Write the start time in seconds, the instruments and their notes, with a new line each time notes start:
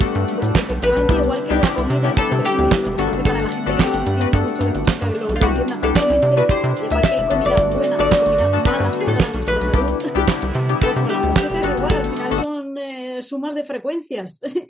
Already playing: analog synth pad D3 G3 A3 D4 F#5, oud G4
0.01 analog synth bass G2, analog polysynth B3 D4 F#4 A4, kick, closed hi-hat
0.15 analog synth bass G2, closed hi-hat
0.28 closed hi-hat
0.42 analog synth bass A2, closed hi-hat
0.55 kick, snare, clap
0.69 analog synth bass B1, closed hi-hat
0.82 analog synth bass A#1, oud B4, closed hi-hat
0.96 analog synth bass B1, closed hi-hat
1.09 analog synth bass C2, analog synth pad C3 E4, analog polysynth B3 D4 E4 G4, kick, closed hi-hat
1.23 closed hi-hat
1.36 closed hi-hat
1.50 analog synth bass C2, analog polysynth B3 D4 E4 G4, closed hi-hat
1.63 kick, snare, clap
1.77 analog synth bass C2, closed hi-hat
1.90 analog synth bass C3, closed hi-hat
2.04 analog polysynth B3 D4 E4 G4, closed hi-hat
2.17 analog synth bass C3, analog polysynth B3 D4 E4 G4, oud A4, kick, closed hi-hat
2.32 analog synth bass C3, closed hi-hat
2.45 oud G4, closed hi-hat
2.58 analog synth bass D2, closed hi-hat
2.71 kick, snare, clap
2.85 analog synth bass E1, closed hi-hat
2.98 analog synth bass G1, analog synth pad A3 F#5, analog polysynth B3 D4 F#4 A4, oud F#4, closed hi-hat
3.13 analog synth bass F#1, closed hi-hat
3.25 analog synth bass G1, oud A4, kick, closed hi-hat
3.40 closed hi-hat
3.52 closed hi-hat
3.66 analog synth bass G1, analog polysynth B3 D4 F#4 A4, closed hi-hat
3.79 oud G4, kick, snare, clap
3.94 analog synth bass G1, closed hi-hat
4.06 analog synth bass G2, closed hi-hat
4.20 analog polysynth B3 D4 F#4 B4, closed hi-hat
4.33 analog synth bass G2, analog polysynth B3 D4 F#4 A4, kick, closed hi-hat
4.48 closed hi-hat
4.60 analog synth bass G2, closed hi-hat
4.75 analog synth bass G1, closed hi-hat
4.87 kick, snare, clap
5.02 analog synth bass G2, closed hi-hat
5.15 open hi-hat
5.29 analog synth bass B1, closed hi-hat
5.36 oud F4
5.41 analog synth bass C2, analog synth pad D3 E4, analog polysynth B3 D4 E4 G4, oud F#4, kick, closed hi-hat
5.56 closed hi-hat
5.68 closed hi-hat
5.83 analog synth bass C2, analog polysynth B3 D4 E4 G4, oud A4, closed hi-hat
5.95 oud D5, kick, snare, clap
6.10 analog synth bass C2, closed hi-hat
6.22 analog synth bass C3, closed hi-hat
6.36 analog polysynth B3 D4 E4 F#4, oud B4, closed hi-hat
6.49 analog polysynth B2 D4 E4 G4, analog synth bass C3, oud C5, kick, closed hi-hat
6.64 analog synth bass C3, closed hi-hat
6.77 closed hi-hat
6.90 analog synth bass D2, oud E5, closed hi-hat
7.03 oud E5, kick, snare, clap
7.18 analog synth bass E1, closed hi-hat
7.30 analog synth bass G1, analog synth pad A3 F#4, analog polysynth B3 D4 F#4 A4, closed hi-hat
7.45 analog synth bass F#1, oud D5, closed hi-hat
7.57 analog synth bass G1, kick, closed hi-hat
7.71 closed hi-hat
7.84 closed hi-hat
7.98 analog synth bass G1, analog polysynth B3 D4 F#4 A4, oud D5, closed hi-hat
8.11 kick, snare, clap
8.26 analog synth bass G1, closed hi-hat
8.38 analog synth bass G2, closed hi-hat
8.53 analog polysynth B3 D4 F#4 A4, closed hi-hat
8.65 analog synth bass G2, analog polysynth B3 D4 F#4 A4, oud B4, kick, closed hi-hat
8.80 analog synth bass G2, closed hi-hat
8.93 closed hi-hat
9.00 oud G#4
9.07 analog synth bass A2, oud A4, closed hi-hat
9.20 kick, snare, clap
9.34 analog synth bass B1, closed hi-hat
9.47 analog synth bass A#1, oud B4, closed hi-hat
9.61 analog synth bass B1, closed hi-hat
9.73 analog synth bass C2, analog synth pad C3 D3 G3 B3 E4, analog polysynth B3 D4 E4 G4, kick, closed hi-hat
9.88 closed hi-hat
10.00 closed hi-hat
10.15 analog synth bass C2, analog polysynth B3 D4 E4 G4, closed hi-hat
10.28 kick, snare, clap
10.42 analog synth bass C2, closed hi-hat
10.55 analog synth bass C3, closed hi-hat
10.69 analog polysynth B3 D4 E4 G4, closed hi-hat
10.82 analog synth bass C3, analog polysynth B3 D4 E4 G4, oud A4, kick, closed hi-hat
10.96 analog synth bass C3, closed hi-hat
11.09 oud G4, closed hi-hat
11.23 analog synth bass D2, closed hi-hat
11.36 oud G4, kick, snare, clap
11.50 analog synth bass E1, closed hi-hat
11.63 analog synth bass G1, analog synth pad A3 F#5, analog polysynth B3 D4 F#4 A4, oud F#4, closed hi-hat
11.77 analog synth bass F#1, closed hi-hat
11.90 analog synth bass G1, oud A4, kick, closed hi-hat
12.04 closed hi-hat
12.16 closed hi-hat
12.31 analog synth bass G1, analog polysynth B3 D4 F#4 A4, closed hi-hat
12.38 oud F#4